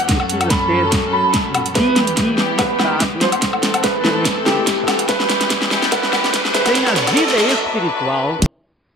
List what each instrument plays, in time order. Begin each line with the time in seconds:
Already playing: grand piano F#5
0.09 string section F#2 F#3 C#4 A4, kick, snare, closed hi-hat
0.20 low woodblock
0.29 closed hi-hat
0.41 closed hi-hat, low woodblock
0.50 grand piano B5, kick, snare, closed hi-hat
0.92 kick, snare, closed hi-hat
1.13 grand piano B5
1.34 kick, snare, closed hi-hat
1.54 closed hi-hat, low woodblock
1.66 closed hi-hat
1.75 string section E2 E3 B3 G4, grand piano B4, kick, snare, closed hi-hat, riser
1.96 snare, closed hi-hat
2.07 closed hi-hat
2.17 kick, snare, closed hi-hat
2.38 snare
2.59 grand piano B4, kick, snare, closed hi-hat, low woodblock
2.79 snare, low woodblock
3.00 kick, snare, closed hi-hat
3.21 grand piano C5, snare, closed hi-hat
3.32 closed hi-hat, low woodblock
3.42 string section A2 E3 C4 A4, kick, snare, closed hi-hat
3.53 low woodblock
3.63 snare, closed hi-hat
3.74 closed hi-hat, low woodblock
3.84 grand piano B4, kick, snare, closed hi-hat
4.04 snare
4.25 kick, snare, closed hi-hat
4.46 grand piano G4, snare
4.67 kick, snare, closed hi-hat
4.88 snare, closed hi-hat, low woodblock
4.99 closed hi-hat
5.09 string section E2 B3 G4, grand piano B4, kick, snare, closed hi-hat
5.20 snare
5.29 snare, closed hi-hat
5.41 snare, closed hi-hat
5.50 kick, snare, closed hi-hat
5.62 snare
5.71 snare
5.82 snare
5.92 grand piano B4, kick, snare, closed hi-hat, low woodblock
6.03 snare
6.13 snare, low woodblock
6.24 snare
6.34 kick, snare, closed hi-hat
6.45 snare
6.54 grand piano B4, snare, closed hi-hat
6.66 snare, closed hi-hat, low woodblock
6.75 string section F#2 F#3 C#4 A4, kick, snare, closed hi-hat
6.86 snare, low woodblock
6.96 snare, closed hi-hat
7.07 snare, closed hi-hat, low woodblock
7.17 grand piano A4, kick, snare, closed hi-hat
7.28 snare
7.38 snare
7.49 snare
7.59 string section B2 D4 B4
8.42 wobble bass E1, string section E3 E4 G4 B4, kick, closed hi-hat, crash, impact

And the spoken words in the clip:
precisa ser vivificado pelo Espírito Santo. Sem a vida espiritual,